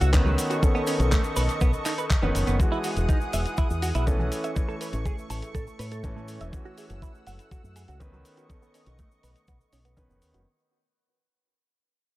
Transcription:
Already playing: grand piano E3 A3 C#4 F#4, analog synth pad A3 F#5 E6
0.01 fingered electric bass C#2, clean electric guitar F#4, closed hi-hat, cabasa
0.13 grand piano D#3 B3 C#4 B4, kick, clap, closed hi-hat, cabasa
0.26 clean electric guitar F#3
0.38 analog synth pad A4 D#5 C#6, open hi-hat, cabasa
0.50 clean electric guitar F#4, closed hi-hat, cabasa
0.62 grand piano D#3 B3 C#4 A4, kick, closed hi-hat, cabasa
0.75 clean electric guitar B3
0.87 clean electric guitar C#4, open hi-hat, cabasa
1.00 fingered electric bass B1, closed hi-hat, cabasa
1.12 clean electric guitar A3, kick, clap, closed hi-hat, cabasa
1.24 cabasa
1.36 fingered electric bass B1, clean electric guitar B4, open hi-hat, cabasa
1.49 closed hi-hat, cabasa
1.61 fingered electric bass B1, clean electric guitar B3, kick, closed hi-hat, cabasa
1.73 cabasa
1.85 clean electric guitar D#4, clap, open hi-hat, cabasa
1.98 clean electric guitar B4, closed hi-hat, cabasa
2.10 kick, clap, closed hi-hat, cabasa
2.22 fingered electric bass F#1, grand piano D#3 B3 C#4 B4, clean electric guitar B3
2.35 fingered electric bass F#1, open hi-hat, cabasa
2.47 fingered electric bass F#1, clean electric guitar B3, closed hi-hat, cabasa
2.59 grand piano E3 G#3 F#4, analog synth pad G#4 F#5 D#6, kick, closed hi-hat, cabasa
2.72 clean electric guitar E4
2.84 clean electric guitar F#4, open hi-hat, cabasa
2.97 fingered electric bass E1, closed hi-hat, cabasa
3.09 clean electric guitar D#4, kick, closed hi-hat, cabasa
3.21 cabasa
3.33 fingered electric bass E1, clean electric guitar E5, open hi-hat, cabasa
3.46 closed hi-hat, cabasa
3.57 clean electric guitar E4, muted fingered electric bass stroke, kick, closed hi-hat, cabasa
3.70 fingered electric bass E2, cabasa
3.82 clean electric guitar F#4, open hi-hat, cabasa
3.95 fingered electric bass B1, clean electric guitar E4, closed hi-hat, cabasa
4.07 grand piano E3 A3 C#4 A4, kick, closed hi-hat, cabasa
4.19 clean electric guitar E3
4.32 analog synth pad A3 C#6, open hi-hat, cabasa
4.44 clean electric guitar E5, closed hi-hat, cabasa
4.55 grand piano E3 A3 C#4, kick, closed hi-hat, cabasa
4.69 clean electric guitar A4
4.81 clean electric guitar B4, open hi-hat, cabasa
4.93 fingered electric bass A1, closed hi-hat, cabasa
5.05 clean electric guitar G#4, kick, closed hi-hat, cabasa
5.18 cabasa
5.30 fingered electric bass A1, clean electric guitar A5, open hi-hat, cabasa
5.42 closed hi-hat, cabasa
5.55 fingered electric bass A1, clean electric guitar A4, kick, closed hi-hat, cabasa
5.67 cabasa
5.79 fingered electric bass A2, clean electric guitar B4, open hi-hat, cabasa
5.92 clean electric guitar A4, closed hi-hat, cabasa
6.03 grand piano E3 A3 C#4 A4, kick, closed hi-hat, cabasa
6.16 clean electric guitar A3
6.28 open hi-hat, cabasa
6.41 fingered electric bass E1, clean electric guitar E5, closed hi-hat, cabasa
6.52 grand piano E3 A3 C#4 F#4, analog synth pad F#5 E6, kick, closed hi-hat, cabasa
6.65 clean electric guitar F#4
6.78 clean electric guitar G#4, open hi-hat, cabasa
6.90 fingered electric bass F#1, closed hi-hat, cabasa
7.02 clean electric guitar E4, kick, closed hi-hat, cabasa
7.15 cabasa
7.27 fingered electric bass F#1, clean electric guitar F#5, open hi-hat, cabasa
7.39 closed hi-hat, cabasa
7.51 clean electric guitar F#4, kick, closed hi-hat, cabasa
7.64 fingered electric bass F#2, cabasa
7.76 clean electric guitar G#4, open hi-hat, cabasa
7.88 fingered electric bass C#2, clean electric guitar F#4, closed hi-hat, cabasa
8.00 grand piano D#3 B3 C#4 B4, kick, closed hi-hat, cabasa
8.13 clean electric guitar F#3
8.25 analog synth pad D#5 C#6, open hi-hat, cabasa
8.37 clean electric guitar F#4, closed hi-hat, cabasa
8.49 grand piano D#3 B3 C#4 A4, kick, closed hi-hat, cabasa
8.62 clean electric guitar B3, cabasa
8.74 clean electric guitar C#4, open hi-hat, cabasa
8.86 fingered electric bass B1, closed hi-hat, cabasa
8.99 clean electric guitar A3, kick, closed hi-hat, cabasa
9.11 cabasa
9.23 fingered electric bass B1, clean electric guitar B4, open hi-hat, cabasa
9.36 closed hi-hat, cabasa
9.47 fingered electric bass B1, clean electric guitar B3, kick, closed hi-hat, cabasa
9.61 cabasa
9.73 fingered electric bass B1, clean electric guitar C#4, open hi-hat, cabasa
9.85 clean electric guitar B3, closed hi-hat, cabasa
9.97 grand piano D#3 B3 C#4 B4, kick, closed hi-hat, cabasa
10.10 fingered electric bass F#1, clean electric guitar B2, cabasa
10.22 fingered electric bass D#2, open hi-hat, cabasa
10.34 fingered electric bass F#1, clean electric guitar F#4, closed hi-hat, cabasa

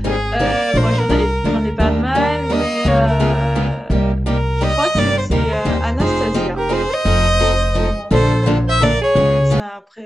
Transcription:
Already playing: upright bass G#1
0.04 steel-string acoustic guitar D#3 G3 C4 D#4 G#4, violin G#4
0.39 steel-string acoustic guitar D#3 G3 C4 D#4 G#4, violin D5
0.74 upright bass A#1, steel-string acoustic guitar F3 G#3 D4 F4 A#4, violin C5
0.99 violin A#4
1.09 upright bass C2, steel-string acoustic guitar F3 G#3 D4 F4 A#4
1.44 upright bass D2, steel-string acoustic guitar F3 G#3 D4 F4 A#4
1.79 upright bass D#2, steel-string acoustic guitar D#3 G3 A#3 D4 G4
2.15 steel-string acoustic guitar D#3 G3 A#3 D4 G4, violin A#4
2.49 steel-string acoustic guitar D#3 G3 A#3 D4 G4, violin D#5
2.85 upright bass C#2, steel-string acoustic guitar C#3 G#3 B3 F4 G#4, violin C#5
3.08 violin A#4
3.20 steel-string acoustic guitar C#3 G#3 B3 F4 G#4
3.55 steel-string acoustic guitar C#3 G#3 B3 F4 G#4
3.90 upright bass C2, steel-string acoustic guitar C3 G3 A#3 D#4 G4
4.26 steel-string acoustic guitar C3 G3 A#3 D#4 G4
4.30 violin A#4
4.61 steel-string acoustic guitar C3 G3 A#3 D#4 G4, violin D#5
4.95 upright bass G1, steel-string acoustic guitar C3 G3 A#3 D#4 G4, violin D5
5.18 violin C5
5.30 upright bass D2, steel-string acoustic guitar C3 G3 A#3 D#4 G4, violin A#4
5.53 violin C5
5.65 upright bass D#2, steel-string acoustic guitar C3 G3 A#3 D#4 G4
6.00 upright bass F1, steel-string acoustic guitar F3 C4 D#4 G#4, soprano saxophone G#4, violin C5
6.34 steel-string acoustic guitar F3 C4 D#4 G#4
6.56 soprano saxophone G4, violin A#4
6.69 steel-string acoustic guitar F3 C4 D#4 G#4, soprano saxophone G#4, violin C5
6.91 soprano saxophone C5, violin D#5
7.05 upright bass F1, steel-string acoustic guitar F3 C4 D#4 A4
7.39 steel-string acoustic guitar F3 C4 D#4 A4
7.75 steel-string acoustic guitar F3 C4 D#4 A4
8.11 upright bass A#1, steel-string acoustic guitar D3 F3 A#3 D4 A4, soprano saxophone A4, violin C5
8.46 steel-string acoustic guitar D3 F3 A#3 D4 A4
8.68 soprano saxophone C5, violin E5
8.81 steel-string acoustic guitar D3 F3 A#3 D4 A4, soprano saxophone A#4, violin D5
9.02 soprano saxophone G#4, violin C#5
9.15 upright bass C#2, steel-string acoustic guitar C#3 G#3 B3 F4 G#4
9.50 steel-string acoustic guitar C#3 G#3 B3 F4 G#4

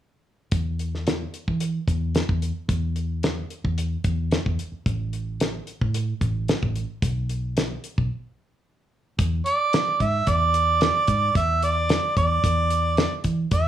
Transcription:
0.51 fingered electric bass E2, kick, closed hi-hat
0.79 closed hi-hat
0.95 snare
1.07 snare, closed hi-hat
1.34 closed hi-hat
1.48 fingered electric bass E3, kick
1.60 closed hi-hat
1.88 fingered electric bass E2, kick, closed hi-hat
2.15 snare, closed hi-hat
2.29 fingered electric bass E2, kick
2.42 closed hi-hat
2.68 fingered electric bass E2, kick, closed hi-hat
2.96 closed hi-hat
3.23 snare, closed hi-hat
3.50 closed hi-hat
3.64 fingered electric bass E2, kick
3.78 closed hi-hat
4.04 fingered electric bass E2, kick, closed hi-hat
4.31 snare, closed hi-hat
4.46 fingered electric bass E2, kick
4.59 closed hi-hat
4.72 muted fingered electric bass stroke
4.86 fingered electric bass A1, kick, closed hi-hat
5.13 closed hi-hat
5.40 snare, closed hi-hat
5.67 closed hi-hat
5.81 fingered electric bass A2, kick
5.94 closed hi-hat
6.21 fingered electric bass A1, kick, closed hi-hat
6.48 snare, closed hi-hat
6.62 fingered electric bass A1, kick
6.76 closed hi-hat
7.02 fingered electric bass B1, kick, closed hi-hat
7.29 closed hi-hat
7.57 snare, closed hi-hat
7.84 closed hi-hat
7.98 fingered electric bass B1, kick
9.19 fingered electric bass E2, kick, closed hi-hat
9.46 harmonica D5, closed hi-hat
9.73 snare, closed hi-hat
10.00 fingered electric bass G#2, harmonica E5, kick, closed hi-hat
10.27 fingered electric bass E2, harmonica D5, kick, closed hi-hat
10.54 closed hi-hat
10.81 snare, closed hi-hat
11.07 fingered electric bass G#2, kick, closed hi-hat
11.35 fingered electric bass E2, harmonica E5, kick, closed hi-hat
11.62 harmonica D5, closed hi-hat
11.89 snare, closed hi-hat
12.16 fingered electric bass E2, harmonica D5, kick, closed hi-hat
12.44 fingered electric bass E2, kick, closed hi-hat
12.70 closed hi-hat
12.97 snare, closed hi-hat
13.24 fingered electric bass E3, kick, closed hi-hat
13.51 fingered electric bass E2, harmonica E5, kick, closed hi-hat

